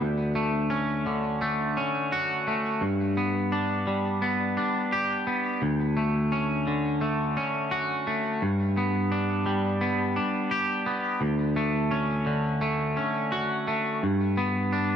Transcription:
Already playing: D4
0.00 D2
0.35 A3
0.70 C#4
1.06 D3
1.41 A3
1.77 C#4
2.12 F#4
2.47 A3
2.81 G2
3.17 B3
3.52 D4
3.87 G3
4.22 B3
4.57 D4
4.92 G4
5.27 B3
5.62 D2
5.97 A3
6.32 C#4
6.67 D3
7.01 A3
7.37 C#4
7.71 F#4
8.07 A3
8.42 G2
8.77 B3
9.12 D4
9.46 G3
9.81 B3
10.16 D4
10.51 G4
10.86 B3
11.21 D2
11.56 A3
11.91 C#4
12.26 D3
12.61 A3
12.97 C#4
13.32 F#4
13.68 A3
14.03 G2
14.37 B3
14.73 D4

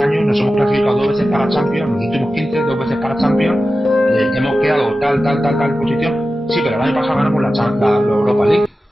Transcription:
Already playing: C#3 G#4
0.20 G#3
0.54 G#4
1.20 F#3 A#3
1.54 A#4
1.87 A#3
2.53 A#4
2.86 A#3
3.19 G#3 C4
3.85 C5
4.19 C4
4.51 G#4
5.16 D#3 A#3
5.51 A#4
5.83 A#3
6.49 A#4
6.82 C4
7.14 C#3 G#3
7.81 G#4
8.13 G#3
8.45 G#4

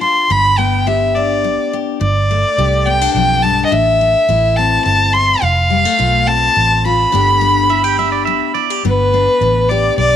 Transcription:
Already playing: A2 D4
0.01 F4 C6
0.30 G1 G2 B5
0.58 B3 G5
0.87 D3 G4 E5
1.16 D4 D5
1.44 G2
1.73 G4
2.01 G1 G2 D5
2.31 A3
2.58 C2 D3 G4
2.86 B3 G5
3.01 D4
3.13 B1 F2 G5
3.42 G2 A5
3.66 D#5
3.72 A1 A2 E5
4.01 A3
4.29 A1 E3 E4
4.56 C4 A5
4.85 G1 E2 A5
5.13 E4 C6
5.42 F1 F2 F5
5.70 G3
5.85 A3
5.99 B1 F3 F4
6.27 C4 A5
6.56 A1 C3
6.85 F4 B5
7.12 G1 G2 D3 B3 D4 G4
7.41 B3
7.69 D3 E4 E5
7.84 G4 G5
7.99 D4 E5
8.12 D5
8.25 G2 E5
8.54 E4 D5
8.70 G4
8.85 G1 G2 B3 B4
9.14 D4
9.41 A1 D3
9.69 G4 D5
9.98 B1 G2 D5

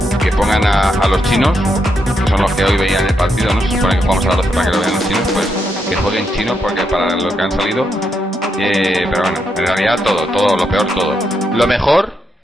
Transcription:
Already playing: G3 B3
0.01 B1, open hi-hat
0.11 B1 G#3, closed hi-hat
0.21 G3, kick, clap, closed hi-hat
0.32 D1 G4, closed hi-hat
0.42 D1 B3, open hi-hat
0.52 D1, closed hi-hat
0.62 G3, kick, closed hi-hat
0.73 D1 G#3, closed hi-hat
0.83 D1 G3, open hi-hat
0.93 D1 G3, closed hi-hat
1.03 kick, clap, closed hi-hat
1.14 D1 G4, closed hi-hat
1.24 D1 B3, open hi-hat
1.34 D1 G3, closed hi-hat
1.45 G3, kick, closed hi-hat
1.55 G1 G3, closed hi-hat
1.65 G1, open hi-hat
1.75 G1 D4, closed hi-hat
1.86 G#3, kick, clap, closed hi-hat
1.96 C2 G4, closed hi-hat
2.06 C2 B3, open hi-hat
2.17 C2 G3, closed hi-hat
2.27 G3, kick, closed hi-hat
2.37 G1 G3, closed hi-hat
2.47 G1 G3, open hi-hat
2.58 G1 G3, closed hi-hat
2.68 G3, kick, clap, closed hi-hat
2.78 G1 B3, closed hi-hat
2.88 G1 B3, open hi-hat
2.99 G1 G4, closed hi-hat
3.09 G3, kick, closed hi-hat
3.19 G2 G3, closed hi-hat
3.29 B1, open hi-hat
3.40 B1 G#3, closed hi-hat
3.50 G3, kick, clap, closed hi-hat
3.60 D1 G4, closed hi-hat
3.71 D1 B3, open hi-hat
3.81 D1, closed hi-hat
3.91 G3, kick, closed hi-hat
4.01 D1 G#3, closed hi-hat
4.12 D1 G3, open hi-hat
4.22 D1 G3, closed hi-hat
4.32 kick, clap, closed hi-hat
4.42 D1 G4, closed hi-hat
4.53 D1 B3, open hi-hat
4.63 D1 G3, closed hi-hat
4.73 G3, snare, closed hi-hat
4.84 G3, snare, closed hi-hat
4.94 G3, open hi-hat
5.01 G3, snare, closed hi-hat
5.14 B3, snare, clap, closed hi-hat
5.25 B3, snare, closed hi-hat
5.35 G#3, open hi-hat
5.42 G3, snare, closed hi-hat
5.56 G3 D4, closed hi-hat, downlifter
5.62 G3 G4, closed hi-hat
5.76 G3
5.86 G3, closed hi-hat
5.97 G3 G5, clap, closed hi-hat
6.07 B3, closed hi-hat
6.17 B3
6.27 G4, closed hi-hat
6.38 G3, closed hi-hat
6.48 G3, closed hi-hat
6.69 G#3, closed hi-hat
6.79 G3, clap, closed hi-hat
6.89 G4, closed hi-hat
6.99 B3
7.10 closed hi-hat
7.20 G3, closed hi-hat
7.30 G#3, closed hi-hat
7.40 G3
7.51 G3, closed hi-hat
7.61 clap, closed hi-hat
7.71 G4, closed hi-hat
7.82 B3
7.92 G3, closed hi-hat
8.02 G3, closed hi-hat
8.12 G3, closed hi-hat
8.33 D4, closed hi-hat
8.43 G#3, clap, closed hi-hat
8.53 G4, closed hi-hat
8.64 B3
8.74 G3, closed hi-hat
8.84 G3 B3, closed hi-hat
8.95 G3, closed hi-hat
9.05 G3
9.15 G3, closed hi-hat
9.25 G3, clap, closed hi-hat
9.36 B3, closed hi-hat
9.46 B3
9.56 G4, closed hi-hat
9.66 G3, closed hi-hat
9.77 G3, closed hi-hat
9.97 G#3, closed hi-hat
10.08 G3, clap, closed hi-hat
10.18 G4, closed hi-hat
10.28 B3
10.38 closed hi-hat
10.49 G3, closed hi-hat
10.59 G#3, closed hi-hat
10.69 G3
10.79 G3, closed hi-hat
10.90 clap, closed hi-hat
11.00 G4, closed hi-hat
11.10 B3
11.21 G3, closed hi-hat
11.31 G3, closed hi-hat
11.41 G3, closed hi-hat
11.51 B3
11.62 G4, closed hi-hat

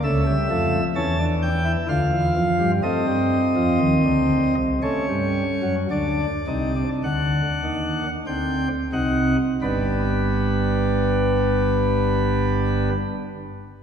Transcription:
0.04 C#2 C#3 A3 E5
0.27 G3
0.51 F2 F3 A3
0.95 E2 E3 C#4 A5
1.20 D4
1.42 G5
1.65 E4
1.89 D2 D3 F4 F5
2.13 E2 E3
2.36 F2 F3
2.59 G2 G3
2.83 A3 C4 D#5
3.07 G2 G3
3.56 F2 F3
3.80 D#2 D#3
4.05 D2 D3
4.56 C2 C3
4.83 A3 C#4 C#5
5.09 G2 G3
5.63 F#2 F#3
5.91 D2 D3 D4 D5
6.48 C2 C3 D#4
6.76 D4
7.04 D2 D3 F#5
7.64 D#2 D#3
8.27 D2 D3 C4 G5
8.93 C2 C3 D#4 F#5
9.62 G1 G2 G3 B3 D4 B4

